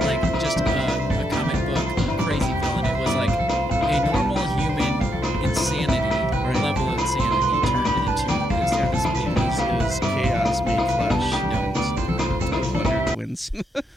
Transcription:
Already playing: C2 C4 F4 A4 C5 E5
0.01 A3 A4, cross-stick, closed hi-hat, high conga, low agogo, shekere
0.13 C5
0.23 C2 C4 C5, kick, high conga, shekere
0.33 E4, cross-stick, low agogo
0.44 D5, closed hi-hat, low conga, shekere
0.56 C2 D4 C5, high conga
0.66 C2 B3 D4 G4 B4, kick, cross-stick, low agogo, shekere
0.78 C5, shekere
0.88 A3 B4, cross-stick, closed hi-hat, low agogo, shekere
1.00 C5, low conga, shekere
1.10 A4, kick, shekere
1.23 high conga
1.32 D2 B3 G4, cross-stick, closed hi-hat, low conga, low agogo, shekere
1.44 G4, high conga, shekere
1.54 C2 F4 A4 C5, kick, shekere
1.75 A3 A4, cross-stick, closed hi-hat, high conga, low agogo, shekere
1.86 C5
1.97 G1 B3 D4 G4 B4 C5, kick, snare, high conga, shekere
2.08 E4, low agogo, shekere
2.19 D5, mid tom, low conga, shekere
2.30 G1 D4 C5, floor tom, high conga, shekere
2.40 C2 C4 E4 G4 C5 G5, kick, cross-stick, low agogo, shekere
2.52 G4
2.62 A3 G4, cross-stick, closed hi-hat, low agogo, shekere
2.75 C2, high conga
2.83 B4 E5, kick, shekere
2.95 C5
3.06 G2 B3 D5, cross-stick, closed hi-hat, low conga, low agogo, shekere
3.26 C2 F4 A4 C5 F5, kick, shekere
3.39 C2 A4, high conga
3.48 A3 C5, cross-stick, closed hi-hat, low agogo, shekere
3.69 C2 C4 A4 F5, kick, shekere
3.81 E4 C5, cross-stick, low agogo
3.92 B4, closed hi-hat, low conga, shekere
4.03 D4 A4, high conga, shekere
4.12 C2 B3 F4 A5, kick, cross-stick, low agogo
4.16 D4 G4 B4, shekere
4.26 muted clean electric guitar stroke
4.34 A3 G4 G5, cross-stick, closed hi-hat, low agogo, shekere
4.48 C2, high conga
4.58 B4, kick, shekere
4.69 C5
4.79 D2 B3 D5, cross-stick, closed hi-hat, low conga, low agogo, shekere
5.01 C2 F4 A4 C5 F5, kick, shekere
5.12 C2 A4, high conga
5.23 A3 C5, cross-stick, closed hi-hat, low agogo, shekere
5.35 kick
5.44 C2 C4 A4, kick, shekere
5.56 E4 C5, cross-stick, low agogo
5.66 B4, closed hi-hat, low conga, shekere
5.78 D4, muted clean electric guitar stroke, high conga, shekere
5.88 C2 C4 E4 G4 C5 E5, kick, cross-stick, low agogo, shekere
5.99 G4
6.11 A3 G4, cross-stick, closed hi-hat, low agogo
6.22 C2, high conga
6.32 B4 G5, kick, shekere
6.45 C5
6.54 G2 B3 D5 G5, cross-stick, closed hi-hat, low conga, low agogo, shekere
6.76 C2 F4 A4 C5 A5, kick, shekere
6.88 C2 A4, high conga
6.98 A3 C5 B5, cross-stick, closed hi-hat, low agogo, shekere
7.19 C2 C4 A4 C6, kick, shekere
7.31 E4 C5, cross-stick, low agogo
7.41 B4, closed hi-hat, low conga, shekere
7.52 D4 A4, high conga, shekere
7.62 C2 B3 D4 F4 G4 B4 B5, kick, cross-stick, low agogo, shekere
7.75 G4, shekere
7.85 A3 G4, cross-stick, closed hi-hat, low conga, low agogo, shekere
7.96 C2, high conga, shekere
8.07 B4 A5, kick, shekere
8.19 C5, shekere
8.28 D2 B3 D5 G5, cross-stick, closed hi-hat, high conga, low conga, low agogo, shekere
8.39 G5, shekere
8.50 C2 F4 A4 C5 F5, kick, low conga, shekere
8.62 C2 A4, high conga, shekere
8.72 A3 C5, cross-stick, closed hi-hat, low agogo, shekere
8.83 kick, shekere
8.93 C2 C4 A4 A5, kick, shekere
9.04 E4 C5, cross-stick, high conga, low agogo, shekere
9.14 B4, closed hi-hat, low conga, shekere
9.26 D4 A4, high conga
9.36 C2 C4 E4 G4 G5, kick, cross-stick, low agogo, shekere
9.48 G4
9.57 A3 G4 F5, cross-stick, closed hi-hat, low agogo
9.70 C2, high conga
9.80 B4 E5, kick, shekere
9.91 C5
10.02 G2 B3 D5 E5, cross-stick, closed hi-hat, low conga, low agogo, shekere
10.23 C2 F4 A4 C5 F5, kick, shekere
10.34 C2 A4, high conga
10.45 A3, muted clean electric guitar stroke, cross-stick, closed hi-hat, low agogo
10.66 C2 C4 A4 F5, kick, shekere
10.78 E4 C5, cross-stick, low agogo
10.88 B4, closed hi-hat, low conga, shekere
11.00 D4 A4, high conga, shekere
11.10 C2 B3 D4 G4 B4 A5, muted clean electric guitar stroke, kick, cross-stick, low agogo, shekere
11.22 G4
11.32 A3 G4 G5, cross-stick, closed hi-hat, low agogo, shekere
11.43 C2, high conga
11.53 B4, kick, shekere
11.75 D2 B3 D5, cross-stick, closed hi-hat, low conga, low agogo, shekere
11.97 C2 F4 A4 C5, kick, shekere
12.08 C2 A4, high conga
12.19 A3 C5, cross-stick, closed hi-hat, low agogo, shekere
12.31 kick
12.41 C2 C4 A4, kick, shekere
12.52 E4 C5, cross-stick, low agogo
12.63 muted clean electric guitar stroke, closed hi-hat, low conga, shekere
12.74 D4 A4, high conga
12.84 C2 C4 E4 G4 C5 E5, kick, cross-stick, low agogo, shekere
12.96 G4
13.07 A3 G4, cross-stick, closed hi-hat, low agogo, shekere

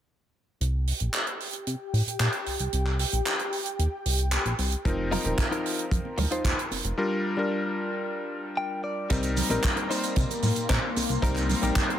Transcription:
0.61 C2 G4 G5, closed hi-hat
0.87 open hi-hat
1.00 A#1, closed hi-hat
1.13 clap, closed hi-hat
1.27 closed hi-hat
1.40 open hi-hat
1.53 closed hi-hat
1.67 C3, closed hi-hat
1.93 A2, open hi-hat
2.06 A#2, closed hi-hat
2.19 A#2, clap, closed hi-hat
2.32 closed hi-hat
2.46 C2, open hi-hat
2.59 C2, closed hi-hat
2.73 C2, closed hi-hat
2.86 clap
2.99 open hi-hat
3.13 A#1, closed hi-hat
3.26 clap, closed hi-hat
3.39 closed hi-hat
3.53 open hi-hat
3.66 closed hi-hat
3.79 D#2, closed hi-hat
4.06 C2, open hi-hat
4.18 closed hi-hat
4.31 clap, closed hi-hat
4.45 A#1, closed hi-hat
4.58 C2, open hi-hat
4.72 closed hi-hat
4.85 F1 F3 C4 D#4 A#4, kick, closed hi-hat
5.11 D#4 F4 A#4, open hi-hat, low conga
5.24 D#1 F3 C4 D#4 A#4, closed hi-hat, high conga
5.38 kick, clap, closed hi-hat
5.51 D#4 F4 A#4, closed hi-hat
5.66 open hi-hat
5.79 closed hi-hat
5.91 F2, kick, closed hi-hat
6.05 high conga
6.17 D2, muted clean electric guitar stroke, open hi-hat, low conga
6.31 D#2 D#4 F4 C5, closed hi-hat
6.44 D#2, kick, clap, closed hi-hat
6.59 closed hi-hat
6.71 F1, open hi-hat, high conga
6.84 F1, muted clean electric guitar stroke, closed hi-hat
6.97 G3 D4 F4 A#4
7.37 G3 D4 F4 A#4
8.57 G5
8.84 D5
9.10 C2 G3 A#3 C4 D#4 A#4 C6, kick, closed hi-hat, shaker
9.23 closed hi-hat, shaker
9.37 open hi-hat, low conga, shaker
9.49 A#1 G3 C4 D#4 A#4, closed hi-hat, high conga, shaker
9.63 kick, clap, closed hi-hat, shaker
9.76 muted clean electric guitar stroke, closed hi-hat
9.89 C4 D#4 C5, open hi-hat, shaker
10.03 closed hi-hat, shaker
10.16 C3, kick, closed hi-hat, shaker
10.30 closed hi-hat, high conga, shaker
10.42 A2, open hi-hat, low conga, shaker
10.56 A#2, closed hi-hat, shaker
10.69 A#2 C4 D#4 A#4, kick, clap, closed hi-hat, shaker
10.96 C2, open hi-hat, high conga, shaker
11.09 C2, muted clean electric guitar stroke, closed hi-hat, shaker
11.22 C2 G3 C4 D#4 A#4, kick, closed hi-hat, shaker
11.35 clap, closed hi-hat, shaker
11.49 open hi-hat, low conga, shaker
11.62 A#1 G3 C4 D#4 G4 A#4, closed hi-hat, high conga, shaker
11.76 kick, clap, closed hi-hat, shaker
11.89 muted clean electric guitar stroke, closed hi-hat

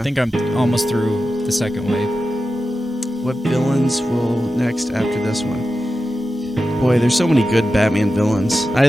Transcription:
0.33 G#2 D#3 G#3 B3 G#4 A#4
0.72 G#3 B3 G#4 A#4
1.88 G#3 B3 G#4
1.93 A#4
3.45 E3 G#3 B3 D#4 G#4
3.84 B3 D#4 G#4
5.00 G#3 B3 D#4
5.04 G#4
6.57 G#2 D#3 G#3 B3 D#4 A#4
6.95 G#3 B3 D#4 A#4
7.34 G#3 B3 D#4 A#4
7.73 G#3 B3 D#4 A#4
8.51 G#3 B3 D#4 A#4

